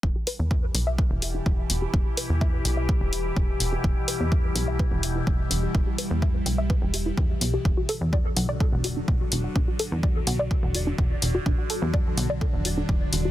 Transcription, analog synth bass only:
X:1
M:4/4
L:1/16
Q:1/4=126
K:Em
V:1 name="Analog synth bass" clef=bass
E,,, z2 E,,3 B,,,3 E,,,3 E,,, z E,,, z | E,,, z2 E,,3 B,,,3 E,,,3 E,,, z E,,, z | E,,, z2 E,,3 B,,,3 E,,,3 E,,, z E,,, z | E,,, z2 E,,3 B,,,3 E,,,3 E,, z B,,, z |
E,,, z2 E,,3 B,,,3 E,,,3 E,,, z E,,, z | E,,, z2 E,,3 B,,,3 E,,,3 E,,, z E,,, z | E,,, z2 E,,3 B,,,3 E,,,3 E,,, z E,,, z |]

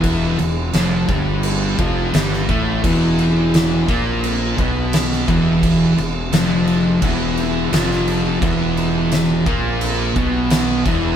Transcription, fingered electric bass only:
X:1
M:4/4
L:1/8
Q:1/4=86
K:Ephr
V:1 name="Fingered electric bass" clef=bass
E,,, E,,, F,,, G,,,2 F,,, G,,, A,,, | E,,,3 ^A,,,2 B,,,2 E,,,- | E,,, E,,, F,,,2 E,,,2 F,,,2 | E,,,3 ^A,,,2 B,,,2 E,,, |]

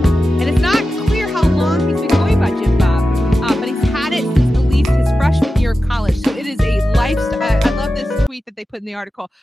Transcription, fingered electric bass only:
X:1
M:4/4
L:1/16
Q:"Swing 16ths" 1/4=87
K:E
V:1 name="Fingered electric bass" clef=bass
E,,4 z4 F,,2 E,, z F,, F,, z ^A,,, | B,,,4 z4 z B,, B,,, C,, B,,,2 D,, z | E,,,4 z2 G,,,4 z G,,, E,,,2 z G,,, |]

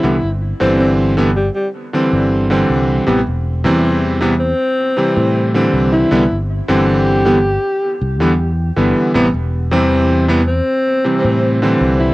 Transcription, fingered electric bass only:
X:1
M:4/4
L:1/16
Q:1/4=79
K:Am
V:1 name="Fingered electric bass" clef=bass
C,, G,,,2 G,,,4- G,,, z3 G,,,3 C,,2 | A,,, E,,,2 E,,4- E,, z3 A,,3 C,,2 | C,, G,,,2 G,,,4- G,,, z2 C,, E,,3 G,,, z | A,,, E,,,2 E,,4- E,, z3 A,,3 C,,2 |]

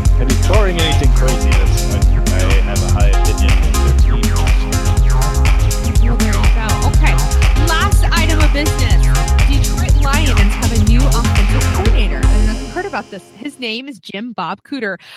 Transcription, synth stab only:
X:1
M:4/4
L:1/16
Q:1/4=122
K:Fm
V:1 name="Synth stab"
z6 [CFA] z3 [CFA] z4 z | z8 z [CFA]2 z3 [CFA] z | z6 [CFA] z3 [CFA] z4 z | z6 [CFA]2 z [CFA]2 z2 [CFA] z2 |
z6 [CFA] z3 [CFA] z4 z | z8 z3 [CFA] z2 [CFA] z | [CFA] z2 [CFA]2 z8 z3 |]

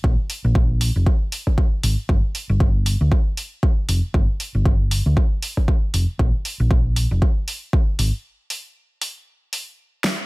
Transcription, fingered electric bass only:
X:1
M:4/4
L:1/16
Q:"Swing 16ths" 1/4=117
K:Bb
V:1 name="Fingered electric bass" clef=bass
B,,, z2 B,,,4 F,,, z6 _A,,, z | G,,, z2 G,,,4 D,, z6 F,,, z | G,,, z2 G,,,4 D,, z6 F,,, z | B,,, z2 B,,,4 F,,, z6 _A,,, z |
z16 |]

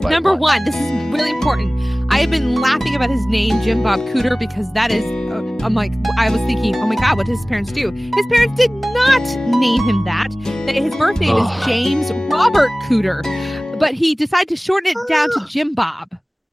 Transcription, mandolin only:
X:1
M:4/4
L:1/8
Q:"Swing" 1/4=86
K:Bmix
V:1 name="Mandolin"
z g2 b c'3 c' | b2 g2 f3 z | z g2 a b3 b | z g2 b c'3 c' |
z f2 a b2 a2 |]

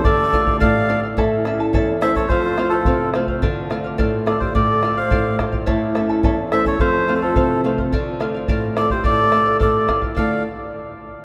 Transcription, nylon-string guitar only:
X:1
M:2/4
L:1/8
Q:1/4=107
K:Dm
V:1 name="Nylon-string guitar"
D, [A,DF] A,, [A,DF] | A,, [A,^CE] E,, [A,CE] | F,, [A,CF] C, [A,CF] | D, [A,DF] A,, [A,DF] |
A,, [A,DF] A,, [A,DF] | A,, [A,^CE] E,, [A,CE] | F,, [A,CF] C, [A,CF] | D, [A,DF] A,, [A,DF] |
A,, [A,DF] A,, [A,DF] | [D,A,DFA] z3 |]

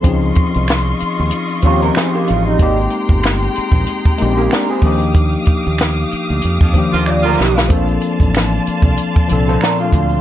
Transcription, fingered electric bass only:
X:1
M:4/4
L:1/16
Q:"Swing 16ths" 1/4=94
K:Bb
V:1 name="Fingered electric bass" clef=bass
_D,,2 z C,,3 z E,, z2 E,,2 z2 A,,,2 | _A,,,2 z G,,,3 z B,,, z2 B,,,2 z2 E,,2- | E,,2 z E,,3 z D,, F,, F,, z E,,2 D,, _C,,2 | B,,,2 z A,,,3 z C,, z2 C,,2 z2 D,,2 |]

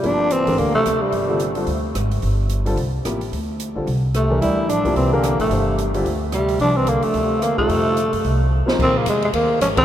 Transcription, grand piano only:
X:1
M:4/4
L:1/8
Q:"Swing" 1/4=219
K:Gdor
V:1 name="Grand piano"
[C,F,B,EG]3 [E,DGAB]3 z2 | z [D,G,CFA] z [D,G,CFA] z4 | z3 [D,G,CFA] z2 [C,F,B,EG] z | z3 [D,G,CFA] z3 [E,DGAB]- |
[E,DGAB]2 z [C,F,B,EG]2 [E,DGAB]3 | [E,DGAc]3 [D,G,CFG] z4 | z6 z [G,C_EFA]- | [G,C_EFA]2 z4 z [F,B,E_Ac]- |
[K:Bbdor] [F,B,EAc]2 z4 z [D,E,A,GB] |]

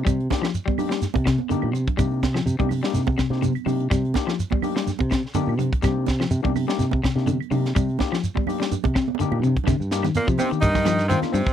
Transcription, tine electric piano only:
X:1
M:4/4
L:1/16
Q:"Swing 16ths" 1/4=125
K:Cm
V:1 name="Tine electric piano"
z2 [B,DEG] z3 [B,DEG]2 z4 [B,DEG] z3 | [B,DEG]2 z3 [B,DEG] z [B,DEG] z3 [B,DEG] z2 [B,DEG] z | z2 [B,DEG] z3 [B,DEG]2 z4 [B,DEG] z3 | [B,DEG]2 z3 [B,DEG] z [B,DEG] z3 [B,DEG] z2 [B,DEG] z |
z2 [B,DEG] z3 [B,DEG]2 z4 [B,DEG] z3 | z2 [B,DEG] z2 [EG] [B,DEG]2 z4 [B,DEF]2 z2 |]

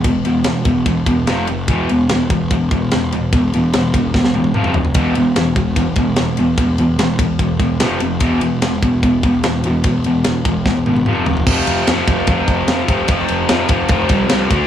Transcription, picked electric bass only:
X:1
M:4/4
L:1/8
Q:1/4=147
K:none
V:1 name="Picked electric bass" clef=bass
E,,, E,,, E,,, E,,, E,,, E,,, F,,, F,,, | E,,, E,,, E,,, E,,, E,,, E,,, E,,, E,,, | E,,, E,,, E,,, E,,, E,,, E,,, F,,, F,,, | E,,, E,,, E,,, E,,, E,,, E,,, E,,, E,,, |
E,,, E,,, E,,, E,,, E,,, E,,, F,,, F,,, | E,,, E,,, E,,, E,,, E,,, E,,, E,,, E,,, | E,,, E,,, E,,, E,,, E,,, ^G,,, F,,, F,,, | F,,, F,,, F,, F,,, F,,, F,,, F,, F,,, |
F,,, F,,, F,, F,,, F,,, C,, C,, D,, |]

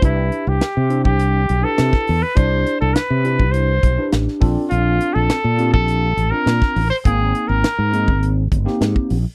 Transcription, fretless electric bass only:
X:1
M:4/4
L:1/16
Q:1/4=102
K:Cmix
V:1 name="Fretless electric bass" clef=bass
C,,2 z C,, z C,2 C,,3 =B,,, z C, z E,, z | C,,2 z C,, z C,2 C,,3 =B,,, z A,,, z _B,,, z | B,,,2 z B,,, z B,,2 B,,,3 A,,, z B,, z A,,, z | _A,,,2 z A,,, z _A,,2 A,,,3 G,,, z A,, z B,,, z |]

